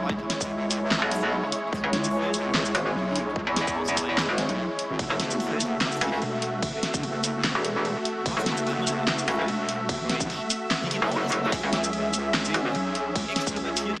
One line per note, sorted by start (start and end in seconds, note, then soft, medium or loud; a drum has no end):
0.00 4.95 G#3 medium
0.00 4.95 E4 medium
0.00 4.95 C#5 medium
0.09 0.19 C#2 loud
0.09 kick loud
0.30 snare medium
0.30 closed hi-hat medium
0.41 1.00 C#2 medium
0.41 kick loud
0.41 shaker medium
0.71 open hi-hat medium
0.71 shaker medium
0.91 snare loud
0.91 clap medium
1.02 1.41 B1 medium
1.11 closed hi-hat medium
1.52 closed hi-hat medium
1.73 1.82 C#2 loud
1.73 kick loud
1.84 1.92 C#2 loud
1.93 2.73 C#2 medium
1.93 snare medium
1.93 closed hi-hat medium
2.04 shaker medium
2.34 open hi-hat loud
2.34 shaker medium
2.54 snare loud
2.54 clap medium
2.65 shaker medium
2.75 2.94 G#1 loud
2.75 closed hi-hat medium
2.95 3.34 B1 loud
3.16 closed hi-hat medium
3.36 3.45 C#2 loud
3.36 kick loud
3.47 3.66 E2 loud
3.56 snare medium
3.56 closed hi-hat medium
3.67 4.27 E2 loud
3.67 kick loud
3.67 shaker medium
3.88 shaker medium
3.97 kick medium
3.97 open hi-hat loud
3.97 shaker medium
4.18 snare loud
4.18 clap medium
4.29 4.47 G#1 loud
4.38 snare medium
4.38 closed hi-hat medium
4.49 4.68 B1 loud
4.49 closed hi-hat soft
4.79 closed hi-hat medium
4.90 4.98 G#1 loud
4.99 5.08 F#1 loud
4.99 11.48 A3 medium
4.99 11.48 F#4 medium
4.99 13.99 E5 medium
4.99 kick loud
4.99 ride medium
5.10 5.18 F#1 medium
5.20 6.00 F#1 medium
5.20 snare medium
5.20 closed hi-hat medium
5.31 shaker medium
5.40 ride soft
5.60 open hi-hat loud
5.60 shaker medium
5.81 snare loud
5.81 clap loud
5.81 ride medium
5.92 shaker medium
6.01 6.20 C#2 loud
6.01 closed hi-hat medium
6.22 6.61 E1 loud
6.22 ride soft
6.42 closed hi-hat medium
6.62 6.72 F#1 medium
6.62 kick loud
6.62 ride medium
6.83 snare medium
6.83 closed hi-hat medium
6.94 7.53 F#1 medium
6.94 kick loud
6.94 shaker medium
7.03 ride soft
7.24 open hi-hat medium
7.24 shaker medium
7.44 snare loud
7.44 clap loud
7.44 ride medium
7.55 7.94 E1 medium
7.65 closed hi-hat medium
7.85 ride soft
8.05 closed hi-hat medium
8.26 8.35 F#1 loud
8.26 kick loud
8.26 ride medium
8.37 8.45 F#1 medium
8.46 9.26 F#1 loud
8.46 snare medium
8.46 closed hi-hat medium
8.57 shaker medium
8.67 ride soft
8.87 open hi-hat medium
8.87 shaker medium
9.07 snare loud
9.07 clap medium
9.07 ride medium
9.18 shaker medium
9.28 9.47 C#2 loud
9.28 closed hi-hat medium
9.48 9.87 E1 loud
9.48 ride soft
9.69 closed hi-hat medium
9.89 9.98 F#1 loud
9.89 kick loud
9.89 ride medium
10.00 10.39 A1 loud
10.09 snare medium
10.09 closed hi-hat medium
10.20 kick loud
10.20 shaker medium
10.30 ride soft
10.50 open hi-hat medium
10.50 shaker medium
10.71 snare loud
10.71 clap medium
10.71 ride medium
10.82 11.00 F#1 loud
10.91 closed hi-hat medium
11.02 11.30 F#1 loud
11.11 ride soft
11.32 11.51 F#1 loud
11.32 closed hi-hat medium
11.52 11.61 C#2 loud
11.52 13.99 C#4 medium
11.52 13.99 G#4 medium
11.52 kick loud
11.52 ride medium
11.63 11.71 C#2 loud
11.73 12.53 C#2 medium
11.73 snare medium
11.73 closed hi-hat medium
11.84 shaker medium
11.93 ride soft
12.13 open hi-hat medium
12.13 shaker medium
12.34 snare loud
12.34 clap medium
12.34 ride medium
12.45 shaker medium
12.54 12.73 G#1 loud
12.54 closed hi-hat medium
12.75 13.14 B1 loud
12.75 ride medium
12.95 closed hi-hat medium
13.15 13.25 C#2 loud
13.15 kick loud
13.15 ride medium
13.36 snare medium
13.36 closed hi-hat medium
13.47 13.99 C#2 medium
13.47 kick loud
13.47 shaker medium
13.56 ride soft
13.77 open hi-hat loud
13.77 shaker medium